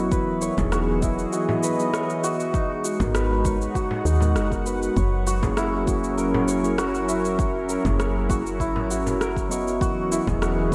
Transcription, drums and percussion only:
0.12 kick loud
0.12 shaker soft
0.42 shaker medium
0.58 kick medium
0.58 frame drum loud
0.58 shaker soft
0.72 cross-stick medium
0.72 shaker soft
1.02 kick loud
1.02 shaker medium
1.19 shaker soft
1.33 shaker soft
1.49 frame drum medium
1.63 shaker medium
1.79 shaker soft
1.94 cross-stick medium
1.94 shaker soft
2.10 shaker soft
2.24 shaker medium
2.40 shaker soft
2.54 kick loud
2.54 shaker soft
2.85 shaker medium
3.00 kick medium
3.00 frame drum medium
3.00 shaker soft
3.15 cross-stick loud
3.15 shaker soft
3.45 kick loud
3.45 shaker medium
3.62 shaker soft
3.75 kick medium
3.75 shaker soft
3.91 frame drum medium
4.06 shaker medium
4.20 frame drum medium
4.20 shaker soft
4.36 cross-stick medium
4.36 shaker soft
4.52 kick medium
4.52 shaker soft
4.66 shaker medium
4.83 shaker soft
4.97 kick loud
4.97 shaker soft
5.27 shaker medium
5.43 kick medium
5.43 frame drum medium
5.43 shaker soft
5.57 cross-stick medium
5.57 shaker soft
5.87 kick loud
5.87 shaker medium
6.04 shaker soft
6.18 shaker soft
6.34 frame drum medium
6.48 shaker medium
6.64 shaker soft
6.78 cross-stick medium
6.78 shaker soft
6.95 shaker soft
7.09 shaker medium
7.25 shaker soft
7.39 kick loud
7.39 shaker soft
7.69 shaker medium
7.85 kick medium
7.85 frame drum medium
7.85 shaker soft
8.00 cross-stick medium
8.00 shaker soft
8.30 kick loud
8.30 shaker medium
8.46 shaker soft
8.60 kick medium
8.60 shaker soft
8.76 frame drum medium
8.91 shaker medium
9.07 frame drum medium
9.07 shaker soft
9.21 cross-stick medium
9.21 shaker soft
9.37 kick medium
9.37 shaker soft
9.52 shaker medium
9.68 shaker soft
9.81 kick loud
9.81 shaker soft
10.12 shaker medium
10.27 kick medium
10.27 frame drum medium
10.27 shaker soft
10.42 cross-stick loud
10.42 shaker soft

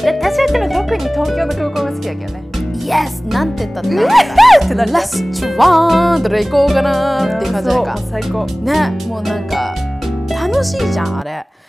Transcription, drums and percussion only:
0.23 kick medium
0.23 closed hi-hat soft
0.48 kick medium
0.48 closed hi-hat medium
0.74 closed hi-hat soft
1.00 cross-stick medium
1.00 closed hi-hat soft
1.25 kick medium
1.25 closed hi-hat soft
1.51 kick medium
1.51 closed hi-hat soft
1.76 cross-stick medium
1.76 closed hi-hat soft
2.02 closed hi-hat soft
2.28 kick medium
2.28 closed hi-hat soft
2.54 kick medium
2.54 cross-stick medium
2.54 closed hi-hat soft
2.80 closed hi-hat soft
3.06 closed hi-hat soft
3.31 kick medium
3.31 cross-stick medium
3.31 closed hi-hat soft
3.58 kick medium
3.58 closed hi-hat soft
3.84 closed hi-hat soft
4.10 cross-stick medium
4.10 closed hi-hat medium
4.35 kick medium
4.35 closed hi-hat soft
4.61 kick medium
4.61 closed hi-hat medium
4.87 closed hi-hat soft
5.12 cross-stick medium
5.12 closed hi-hat soft
5.38 kick medium
5.38 closed hi-hat soft
5.64 kick medium
5.64 closed hi-hat medium
5.90 cross-stick medium
5.90 closed hi-hat soft
6.16 closed hi-hat soft
6.42 kick medium
6.42 closed hi-hat soft
6.68 kick medium
6.68 cross-stick medium
6.68 closed hi-hat medium
6.93 closed hi-hat soft
7.19 closed hi-hat soft
7.45 kick medium
7.45 cross-stick medium
7.45 closed hi-hat soft
7.70 kick medium
7.70 closed hi-hat medium
7.97 closed hi-hat soft
8.22 cross-stick medium
8.22 closed hi-hat soft
8.48 kick medium
8.48 closed hi-hat soft
8.74 kick medium
8.74 closed hi-hat medium
9.00 closed hi-hat soft
9.25 cross-stick medium
9.25 closed hi-hat soft
9.50 kick medium
9.50 closed hi-hat soft
9.76 kick medium
9.76 closed hi-hat medium
10.02 cross-stick medium
10.02 closed hi-hat soft
10.28 closed hi-hat soft
10.53 kick medium
10.53 closed hi-hat soft
10.79 kick medium
10.79 cross-stick medium
10.79 closed hi-hat medium
11.05 closed hi-hat soft

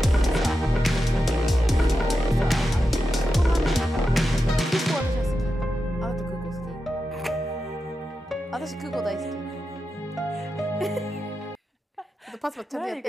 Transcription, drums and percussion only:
0.03 kick loud
0.03 closed hi-hat medium
0.03 ride medium
0.14 cross-stick medium
0.24 closed hi-hat medium
0.35 cross-stick medium
0.35 snare soft
0.45 closed hi-hat medium
0.45 ride soft
0.76 cross-stick medium
0.86 snare loud
0.86 clap medium
0.86 closed hi-hat medium
0.86 ride medium
1.07 closed hi-hat medium
1.27 closed hi-hat medium
1.27 ride soft
1.48 kick medium
1.48 open hi-hat loud
1.69 kick loud
1.69 closed hi-hat medium
1.69 ride medium
1.80 cross-stick medium
1.90 closed hi-hat medium
2.00 cross-stick medium
2.10 closed hi-hat medium
2.10 ride soft
2.42 cross-stick medium
2.52 snare loud
2.52 clap medium
2.52 closed hi-hat medium
2.52 ride medium
2.72 kick medium
2.72 closed hi-hat medium
2.93 closed hi-hat medium
2.93 ride soft
3.14 cross-stick medium
3.14 open hi-hat loud
3.34 kick loud
3.34 closed hi-hat medium
3.34 ride medium
3.45 cross-stick medium
3.55 closed hi-hat medium
3.66 cross-stick medium
3.66 snare soft
3.76 closed hi-hat medium
3.76 ride soft
4.07 cross-stick medium
4.17 snare loud
4.17 clap medium
4.17 closed hi-hat medium
4.17 ride medium
4.38 closed hi-hat medium
4.59 snare medium
4.59 closed hi-hat medium
4.59 ride soft
4.72 snare medium
4.79 open hi-hat loud
4.86 snare loud
4.86 closed hi-hat soft
6.45 open hi-hat medium
8.10 open hi-hat medium
9.76 open hi-hat medium
11.41 open hi-hat medium

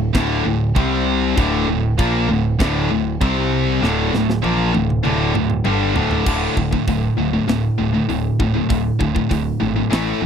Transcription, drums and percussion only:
0.15 kick loud
0.15 snare loud
0.15 crash medium
0.76 kick loud
0.76 crash medium
1.38 kick loud
1.38 crash medium
1.99 kick loud
1.99 crash medium
2.60 kick loud
2.60 snare loud
2.60 crash medium
3.21 kick loud
3.21 crash medium
3.84 snare medium
4.14 snare medium
4.30 snare medium
4.44 high tom medium
4.75 high tom medium
4.90 mid tom medium
5.05 mid tom medium
5.35 mid tom medium
5.50 mid tom medium
5.65 mid tom loud
5.96 floor tom loud
6.11 floor tom medium
6.26 kick loud
6.26 crash loud
6.57 kick medium
6.73 kick medium
6.88 kick medium
6.88 open hi-hat medium
7.49 snare loud
7.49 open hi-hat medium
8.10 open hi-hat medium
8.40 kick medium
8.70 kick loud
8.70 open hi-hat medium
9.01 kick medium
9.16 kick medium
9.31 kick medium
9.31 open hi-hat medium
9.92 snare loud
9.92 open hi-hat medium

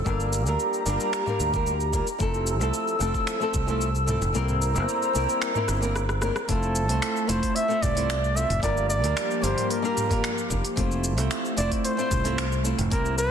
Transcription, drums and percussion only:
0.06 kick loud
0.06 shaker soft
0.20 shaker soft
0.33 shaker medium
0.46 shaker soft
0.59 shaker soft
0.73 shaker soft
0.86 shaker medium
1.00 shaker soft
1.13 finger snap medium
1.13 shaker soft
1.27 mid tom medium
1.27 shaker soft
1.40 shaker medium
1.54 kick medium
1.54 shaker soft
1.67 shaker soft
1.80 shaker soft
1.93 kick medium
1.93 shaker medium
2.07 shaker soft
2.20 kick loud
2.20 shaker soft
2.34 shaker soft
2.47 shaker medium
2.61 shaker soft
2.74 shaker soft
2.88 shaker soft
3.01 shaker medium
3.14 kick medium
3.14 shaker soft
3.27 finger snap medium
3.27 shaker soft
3.41 shaker soft
3.54 kick loud
3.54 shaker medium
3.68 shaker soft
3.81 shaker soft
3.95 shaker soft
4.08 mid tom medium
4.08 shaker medium
4.22 shaker soft
4.35 shaker soft
4.48 mid tom medium
4.48 shaker soft
4.62 shaker medium
4.76 shaker soft
4.89 shaker soft
5.02 shaker soft
5.15 shaker medium
5.29 shaker soft
5.42 finger snap medium
5.42 shaker soft
5.55 mid tom medium
5.55 shaker soft
5.68 cross-stick medium
5.68 shaker medium
5.82 shaker soft
5.96 cross-stick medium
5.96 shaker soft
6.09 cross-stick medium
6.09 shaker soft
6.22 cross-stick medium
6.22 shaker medium
6.36 cross-stick medium
6.36 shaker soft
6.49 kick loud
6.49 open hi-hat medium
6.49 shaker soft
6.63 shaker soft
6.75 shaker medium
6.89 open hi-hat soft
6.89 shaker soft
7.02 finger snap loud
7.02 open hi-hat medium
7.02 shaker soft
7.16 shaker soft
7.29 open hi-hat medium
7.29 shaker medium
7.43 kick medium
7.43 open hi-hat soft
7.43 shaker soft
7.56 open hi-hat medium
7.56 shaker soft
7.70 shaker soft
7.83 kick loud
7.83 mid tom medium
7.83 open hi-hat soft
7.83 shaker medium
7.97 open hi-hat soft
7.97 shaker soft
8.10 finger snap loud
8.10 open hi-hat medium
8.10 shaker soft
8.24 shaker soft
8.37 shaker medium
8.50 mid tom medium
8.50 open hi-hat soft
8.50 shaker soft
8.63 kick loud
8.63 open hi-hat medium
8.63 shaker soft
8.77 shaker soft
8.90 shaker medium
9.04 open hi-hat soft
9.04 shaker soft
9.17 finger snap loud
9.17 open hi-hat medium
9.17 shaker soft
9.31 shaker soft
9.44 open hi-hat soft
9.44 shaker medium
9.58 mid tom medium
9.58 open hi-hat soft
9.58 shaker soft
9.71 open hi-hat medium
9.71 shaker soft
9.85 shaker soft
9.97 mid tom medium
9.97 open hi-hat soft
9.97 shaker medium
10.11 kick loud
10.11 mid tom medium
10.11 open hi-hat soft
10.11 shaker soft
10.24 finger snap loud
10.24 open hi-hat medium
10.24 shaker soft
10.38 shaker soft
10.50 kick medium
10.50 shaker medium
10.65 open hi-hat soft
10.65 shaker soft
10.77 kick loud
10.77 open hi-hat medium
10.77 shaker soft
10.91 shaker soft
11.04 shaker medium
11.18 open hi-hat soft
11.18 shaker soft
11.31 finger snap loud
11.31 open hi-hat medium
11.31 shaker soft
11.45 shaker soft
11.58 open hi-hat medium
11.58 shaker medium
11.72 kick medium
11.72 open hi-hat soft
11.72 shaker soft
11.85 open hi-hat medium
11.85 shaker soft
11.99 shaker soft
12.11 kick loud
12.11 mid tom medium
12.11 open hi-hat soft
12.11 shaker medium
12.25 open hi-hat soft
12.25 shaker soft
12.38 finger snap loud
12.38 open hi-hat medium
12.38 shaker soft
12.52 shaker soft
12.65 shaker medium
12.79 mid tom medium
12.79 open hi-hat soft
12.79 shaker soft
12.91 kick loud
12.91 open hi-hat medium
12.91 shaker soft
13.05 shaker soft
13.18 shaker medium

